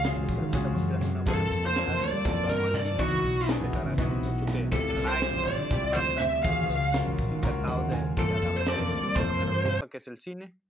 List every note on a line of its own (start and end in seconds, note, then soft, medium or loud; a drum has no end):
0.00 0.12 C#2 medium
0.00 1.26 C#3 medium
0.00 1.26 F#3 medium
0.00 1.26 G#3 medium
0.04 0.49 C#4 medium
0.04 0.49 F4 medium
0.04 0.49 F#4 medium
0.04 0.49 G#4 medium
0.04 snare loud
0.04 closed hi-hat medium
0.16 0.27 C#2 medium
0.16 high conga medium
0.16 low conga medium
0.29 0.40 A#1 medium
0.29 kick medium
0.29 closed hi-hat medium
0.41 0.55 D#3 medium
0.53 0.77 C#2 medium
0.53 1.20 C#4 medium
0.53 1.20 F4 medium
0.53 1.20 F#4 medium
0.53 1.21 G#4 medium
0.53 kick medium
0.53 closed hi-hat medium
0.53 low conga medium
0.77 1.27 F#2 medium
0.77 closed hi-hat medium
0.77 high conga medium
1.01 closed hi-hat medium
1.01 low conga medium
1.26 1.49 G2 medium
1.26 2.97 C3 medium
1.26 1.71 A#3 medium
1.26 2.97 A#3 medium
1.26 1.72 C4 medium
1.26 1.72 F4 medium
1.26 1.72 A4 medium
1.26 1.62 A4 medium
1.26 kick loud
1.26 closed hi-hat medium
1.26 high conga medium
1.39 low conga medium
1.51 1.84 F2 medium
1.51 closed hi-hat medium
1.64 2.03 C5 loud
1.64 low conga soft
1.76 2.21 A#3 medium
1.76 2.21 C4 medium
1.76 2.21 F4 medium
1.76 2.21 A4 medium
1.76 snare loud
1.76 closed hi-hat medium
1.88 1.99 F2 medium
1.88 high conga medium
1.88 low conga medium
2.00 2.11 D2 medium
2.00 2.46 D5 medium
2.00 closed hi-hat medium
2.13 2.27 G3 medium
2.25 2.49 F2 medium
2.25 2.92 A#3 medium
2.25 2.92 C4 medium
2.25 2.93 F4 medium
2.25 2.93 A4 medium
2.25 kick loud
2.25 closed hi-hat medium
2.25 low conga medium
2.49 2.99 G2 medium
2.49 2.75 A#4 medium
2.49 snare soft
2.49 closed hi-hat medium
2.49 high conga medium
2.74 2.97 D5 medium
2.74 closed hi-hat medium
2.74 low conga medium
2.99 3.21 C#2 medium
2.99 4.70 E3 medium
2.99 4.71 F#3 medium
2.99 3.44 B3 medium
2.99 4.71 B3 medium
2.99 3.44 D#4 medium
2.99 3.44 E4 medium
2.99 3.51 F#4 medium
2.99 3.44 F#4 medium
2.99 kick loud
2.99 closed hi-hat medium
2.99 high conga loud
3.11 low conga medium
3.24 3.57 B1 medium
3.24 closed hi-hat medium
3.36 low conga soft
3.48 3.93 B3 medium
3.48 3.93 D#4 medium
3.48 3.93 E4 medium
3.48 3.93 G#4 medium
3.48 snare loud
3.48 closed hi-hat medium
3.61 3.72 B1 medium
3.61 high conga medium
3.61 low conga medium
3.73 3.84 G#1 medium
3.73 kick medium
3.73 closed hi-hat medium
3.86 4.00 C#3 medium
3.86 low conga soft
3.98 4.20 B1 medium
3.98 4.65 B3 medium
3.98 4.65 D#4 medium
3.98 4.65 E4 medium
3.98 4.66 F#4 medium
3.98 kick loud
3.98 closed hi-hat medium
3.98 low conga medium
4.23 4.72 B1 medium
4.23 closed hi-hat medium
4.36 low conga soft
4.47 snare soft
4.47 closed hi-hat medium
4.47 low conga medium
4.72 4.94 D2 medium
4.72 6.43 C3 medium
4.72 6.43 F3 medium
4.72 6.43 G3 medium
4.72 5.17 C4 medium
4.72 5.17 E4 medium
4.72 5.17 F4 medium
4.72 5.17 G4 medium
4.72 5.08 A4 medium
4.72 kick loud
4.72 closed hi-hat medium
4.72 high conga medium
4.84 low conga medium
4.97 5.30 C2 medium
4.97 snare soft
4.97 closed hi-hat medium
5.08 5.46 C5 medium
5.22 5.66 C4 medium
5.22 5.66 E4 medium
5.22 5.66 F4 medium
5.22 5.67 G4 medium
5.22 snare loud
5.22 closed hi-hat medium
5.34 5.44 C2 medium
5.34 high conga medium
5.34 low conga medium
5.44 5.57 A1 medium
5.44 5.96 D5 medium
5.44 snare soft
5.44 closed hi-hat medium
5.59 5.72 D3 medium
5.71 5.95 C2 medium
5.71 6.38 C4 medium
5.71 6.38 E4 medium
5.71 6.38 F4 medium
5.71 6.38 G4 medium
5.71 kick loud
5.71 closed hi-hat medium
5.71 low conga medium
5.93 6.45 D2 medium
5.93 6.19 C5 medium
5.93 closed hi-hat medium
5.93 high conga medium
6.18 6.43 E5 medium
6.18 closed hi-hat medium
6.18 low conga medium
6.43 6.67 D#2 medium
6.43 8.15 C#3 medium
6.43 8.15 F#3 medium
6.43 8.15 G#3 medium
6.43 6.89 C#4 medium
6.43 6.90 F4 medium
6.43 6.90 F#4 medium
6.43 6.90 G#4 medium
6.43 6.95 F5 loud
6.43 kick loud
6.43 closed hi-hat medium
6.43 high conga medium
6.57 low conga medium
6.69 7.03 C#2 medium
6.69 closed hi-hat medium
6.93 7.38 C#4 medium
6.93 7.39 F4 medium
6.93 7.39 F#4 medium
6.93 7.39 A#4 medium
6.93 snare loud
6.93 closed hi-hat medium
7.06 7.17 C#2 medium
7.06 high conga medium
7.06 low conga medium
7.18 7.30 A#1 medium
7.18 kick medium
7.18 closed hi-hat medium
7.31 7.45 D#3 medium
7.43 7.69 C#2 medium
7.43 8.10 C#4 medium
7.43 8.10 F4 medium
7.43 8.11 F#4 medium
7.43 8.11 A#4 medium
7.43 kick loud
7.43 closed hi-hat medium
7.43 low conga medium
7.67 8.17 D#2 medium
7.67 7.91 F#5 medium
7.67 closed hi-hat medium
7.67 high conga medium
7.92 8.16 G#5 medium
7.92 closed hi-hat medium
7.92 low conga medium
8.16 8.39 G2 medium
8.16 9.81 C3 medium
8.16 8.62 A#3 medium
8.16 9.81 A#3 medium
8.16 8.62 C4 medium
8.16 8.62 F4 medium
8.16 8.62 A4 medium
8.16 8.56 A4 medium
8.16 kick loud
8.16 closed hi-hat medium
8.16 high conga medium
8.29 low conga medium
8.42 8.75 F2 medium
8.42 closed hi-hat medium
8.54 8.68 C5 medium
8.54 low conga soft
8.66 9.11 A#3 medium
8.66 9.11 C4 medium
8.66 9.11 F4 medium
8.66 9.11 A4 medium
8.66 9.16 D5 loud
8.66 snare loud
8.66 closed hi-hat medium
8.79 8.90 F2 medium
8.79 high conga medium
8.79 low conga medium
8.90 9.02 D2 medium
8.90 closed hi-hat medium
9.04 9.17 G3 medium
9.16 9.41 F2 medium
9.16 9.81 A#3 medium
9.16 9.81 C4 medium
9.16 9.81 F4 medium
9.16 9.81 A4 medium
9.16 9.81 C5 medium
9.16 kick loud
9.16 closed hi-hat medium
9.16 low conga medium
9.41 9.81 G2 medium
9.41 closed hi-hat medium
9.41 high conga medium
9.65 closed hi-hat medium
9.65 low conga loud